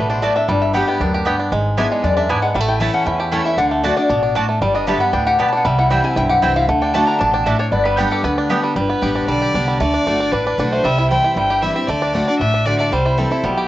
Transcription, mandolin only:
0.22 A3 F#4 D5 A5
0.73 B3 G4 D5 G5
1.25 B3 G4 D5 G5
1.77 B3 E4 D5 G#5
2.29 B3 E4 D5 G#5
2.80 A3 E4 C#5 A5
3.32 A3 E4 C#5 A5
3.84 A3 F#4 D5 A5
4.35 A3 F#4 D5 A5
4.87 B3 G4 D5 A5
5.39 B3 G4 D5 A5
5.90 C4 E4 C5 G5
6.42 C4 E4 C5 G5
6.94 A3 F#4 D5 A5
7.46 A3 F#4 D5 A5
7.97 B3 G4 D5 G5
8.49 B3 G4 D5 G5

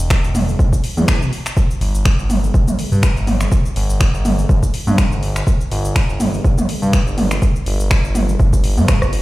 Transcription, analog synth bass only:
Already playing: E1
0.24 E1
0.59 E1
0.97 E2
1.21 B1
1.81 G1
2.19 G1
2.54 G1
2.92 G2
3.16 G1
3.76 G1
4.14 G1
4.49 G1
4.87 G2
5.11 G1
5.71 G1
6.09 G1
6.44 G1
6.82 G2
7.07 G1
7.66 G1
8.04 G1
8.40 G1
8.77 G2
9.01 G1

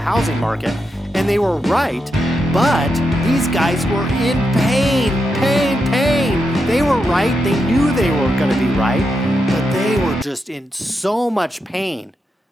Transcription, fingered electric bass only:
0.17 A1
0.41 A1
0.66 A1
0.92 G1
1.16 A1
1.41 A1
1.66 E2
1.89 D2
2.14 E1
2.38 E1
2.63 E1
2.87 E1
3.13 E1
3.36 B1
3.61 E1
3.84 B1
4.09 C2
4.34 C2
4.58 C2
4.83 C2
5.07 C2
5.31 G2
5.55 C2
5.81 C3
6.05 E1
6.30 E1
6.54 E1
6.79 E1
7.04 E1
7.27 B1
7.51 E1
7.77 B1
8.01 C2
8.26 C2
8.50 C2
8.75 C2
9.00 C2
9.23 G2
9.48 C2
9.73 C3
9.97 E1

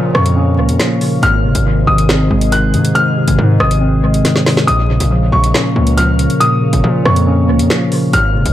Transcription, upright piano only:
0.15 C#6
1.23 F6
1.87 D#6
2.52 F#6
2.95 F6
3.60 D#6
4.67 D#6
5.32 C#6
5.97 F6
6.40 D#6
7.05 C#6
8.13 F6

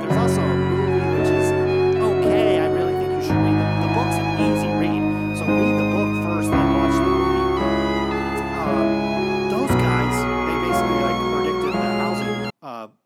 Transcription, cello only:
0.07 F#4
3.27 D#4
3.80 E4
4.36 D#4
5.46 C4
5.97 D#4
6.51 E4
7.04 F#4
7.58 G#4
8.66 E4
9.17 F#4
9.67 G#4
10.69 F4
11.20 F#4
11.71 G#4

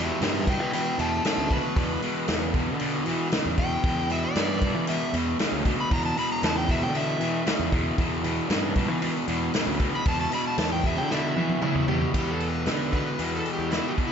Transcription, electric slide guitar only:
Already playing: G4 E5
0.23 G4 E5
0.49 B4 G5
0.74 B4 G5
1.00 E5 A5
1.26 E5 A5
1.52 B4
3.59 G5
4.12 E5
4.24 D5
4.89 E5
5.80 B5
5.93 A#5
6.05 A5
6.19 B5
6.32 A#5
6.45 A5
6.58 G5
6.71 E5
6.83 G5
6.96 E5
9.96 B5
10.08 A5
10.21 A5
10.35 B5
10.47 A5
10.59 A5
10.72 G5
10.86 E5
10.98 G5
11.11 E5
11.61 E4
11.88 G4
12.14 G4
12.31 A4
12.49 B4
12.93 B4
13.36 A4
13.53 G4
13.70 E4
13.88 G4
14.07 E4

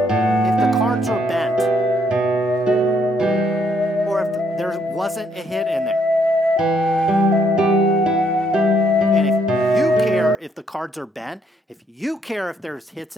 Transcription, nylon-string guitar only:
0.09 A2
0.58 C4 E4
1.07 B2
1.58 B3 G4
2.11 B2
2.66 A3 F#4
3.20 E3 G3 G4
6.59 E3
7.08 G3
7.58 G3 G4
8.06 E4
8.54 G3 G4
9.01 G3
9.48 B2
9.96 A3

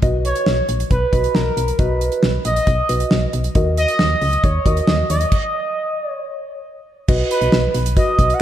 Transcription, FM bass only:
0.03 B1
0.47 B1
0.69 A#1
0.91 B1
1.13 B1
1.35 B1
1.57 B1
1.79 B1
2.23 B1
2.45 A#1
2.67 B1
2.89 B1
3.11 B1
3.34 B1
3.55 D#2
4.00 D#2
4.22 C#2
4.44 D#2
4.66 D#2
4.88 D#2
5.10 D#2
7.08 B1
7.41 B1
7.53 B1
7.74 B1
8.19 B1

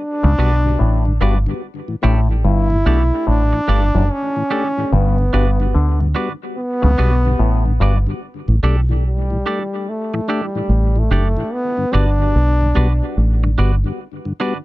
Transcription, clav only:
0.23 C#3
0.38 B2
0.79 A2
1.21 G2
2.03 A2
2.45 G2
2.86 B2
3.27 A2
3.68 G2
3.95 F#2
4.93 G2
5.33 G2
5.75 D3
6.82 C#3
6.98 B2
7.39 A2
7.80 G2

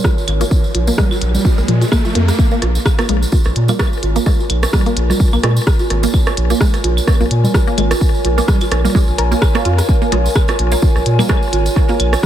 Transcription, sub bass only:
0.28 G#1
0.75 A#1
1.21 A#1
1.58 A#1
1.68 A#2
2.15 F2
2.62 A#1
3.09 A#1
3.46 A#1
3.56 A#2
4.03 G#1
4.50 A#1
4.97 A#1
5.33 A#1
5.44 A#2
5.90 G#1
6.37 A#1
6.84 A#1
7.21 A#1
7.31 A#2
7.78 G#1
8.25 A#1
8.71 A#1
9.08 A#1
9.18 A#1
9.65 F2
10.12 A#1
10.59 A#1
10.96 A#1
11.06 A#2
11.53 G#1
12.00 A#1

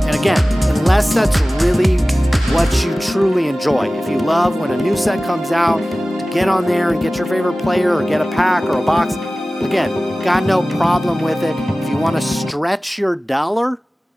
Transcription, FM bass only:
0.62 C2
0.86 C2
1.25 G1
1.60 G1
1.98 C2
2.34 A#1
2.58 G1
2.72 C2

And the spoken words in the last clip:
And again, unless that's really what you truly enjoy. If you love when a new set comes out to get on there and get your favorite player or get a pack or a box, again, got no problem with it. If you want to stretch your dollar,